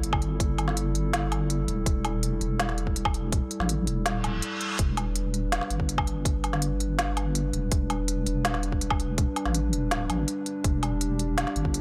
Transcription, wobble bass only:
0.00 1.67 G1 medium
1.68 1.85 E1 medium
1.86 2.40 E1 loud
2.41 3.41 E1 medium
3.60 3.89 A1 loud
3.87 4.23 E1 medium
4.24 4.41 D1 loud
4.79 5.60 E1 loud
5.70 7.52 G1 medium
7.53 7.70 E1 medium
7.72 8.25 E1 loud
8.26 9.26 E1 medium
9.46 9.74 A1 medium
9.73 9.93 E1 medium
9.91 10.08 D1 medium
10.09 10.26 A1 medium
10.64 11.46 E1 loud
11.56 11.81 G1 medium

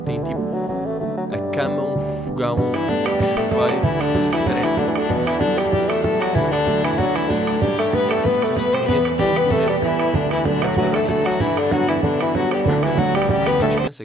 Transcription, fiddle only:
2.58 2.76 B3 medium
2.74 2.90 E4 medium
2.89 3.07 D4 medium
3.05 3.20 G4 medium
3.21 3.39 G4 medium
3.38 3.51 A4 medium
3.51 3.81 A4 medium
3.83 4.02 E4 medium
4.00 4.31 D4 medium
4.32 4.49 E4 medium
4.47 4.66 F#4 medium
4.64 4.80 E4 medium
4.78 4.89 D4 medium
4.99 5.11 D4 medium
5.09 5.28 B3 medium
5.26 5.39 E4 medium
5.40 5.59 D4 medium
5.58 5.71 G4 medium
5.71 5.84 G4 medium
5.85 6.03 A4 medium
5.85 5.91 B4 medium
6.04 6.22 A4 medium
6.20 6.36 F#4 medium
6.34 6.50 E4 medium
6.51 6.85 D4 medium
6.84 6.99 E4 medium
6.98 7.17 F#4 medium
7.15 7.31 E4 medium
7.30 7.60 D4 medium
7.60 7.90 G4 medium
7.93 8.07 B4 medium
8.05 8.10 G4 medium
8.05 8.25 A4 medium
8.23 8.55 B4 medium
8.56 8.75 B4 medium
8.73 8.87 C5 medium
8.87 9.04 B4 medium
9.19 9.38 G4 loud
9.36 9.52 B4 medium
9.50 9.69 A4 medium
9.67 9.82 G4 medium
9.83 10.15 E4 medium
10.14 10.31 D4 medium
10.32 10.44 E4 medium
10.45 10.64 D4 medium
10.62 10.76 F#4 medium
10.76 10.92 F#4 medium
10.93 11.07 A4 medium
11.07 11.27 A4 medium
11.25 11.42 F#4 medium
11.40 11.59 E4 medium
11.58 11.74 D4 medium
11.72 11.90 F#4 loud
11.89 12.03 E4 medium
12.03 12.23 D4 medium
12.21 12.35 E4 medium
12.36 12.51 F#4 medium
12.54 12.60 G4 medium
12.67 12.79 D4 medium
12.79 12.85 F#4 soft
12.84 12.99 E4 medium
12.98 13.16 F#4 medium
13.15 13.29 G4 medium
13.30 13.49 G4 medium
13.47 13.63 B4 loud
13.61 13.80 A4 medium
13.78 13.88 C5 medium

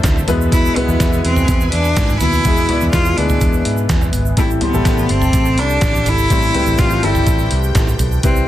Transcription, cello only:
0.53 0.78 E4 medium
0.77 1.24 B3 medium
1.25 1.69 C4 medium
1.73 2.18 D4 loud
2.21 2.89 E4 loud
2.93 3.18 F4 loud
3.17 3.65 D4 medium
4.39 4.49 E4 medium
4.63 5.12 B3 medium
5.11 5.60 C4 loud
5.59 6.10 D4 loud
6.08 6.82 E4 loud
6.80 7.05 F4 loud
7.04 7.52 E4 loud
8.24 8.47 C4 medium

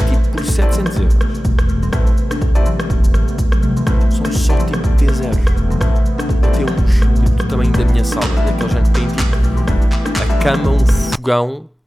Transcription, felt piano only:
0.00 0.13 A3 medium
0.00 0.14 C4 medium
0.00 0.14 E4 medium
0.00 0.14 B4 medium
0.62 0.72 A3 medium
0.62 0.72 C4 medium
0.62 0.72 E4 medium
0.62 0.72 D5 medium
1.93 2.07 A3 medium
1.93 2.07 C4 medium
1.93 2.07 E4 medium
1.93 2.07 B4 medium
2.55 2.66 A3 medium
2.55 2.66 C4 medium
2.55 2.66 E4 medium
2.55 2.66 D5 loud
3.87 4.01 A3 medium
3.87 4.01 C4 medium
3.87 4.01 E4 medium
3.87 4.01 B4 medium
4.49 4.59 A3 medium
4.49 4.60 C4 medium
4.49 4.59 E4 medium
4.49 4.59 D5 loud
5.81 5.94 A3 medium
5.81 5.94 C4 medium
5.81 5.94 E4 medium
5.81 5.94 B4 medium
6.43 6.53 A3 medium
6.43 6.53 C4 medium
6.43 6.53 E4 medium
6.43 6.53 D5 medium
7.74 7.88 G3 medium
7.74 7.88 D4 medium
7.74 7.88 E4 medium
7.74 7.88 B4 medium
8.36 8.47 G3 medium
8.36 8.47 D4 medium
8.36 8.47 E4 medium
8.36 8.47 E5 loud
9.68 9.81 G3 medium
9.68 9.81 D4 medium
9.68 9.81 E4 medium
9.68 9.81 B4 medium
10.29 10.40 G3 medium
10.29 10.40 D4 medium
10.29 10.40 E4 medium
10.29 10.40 E5 loud

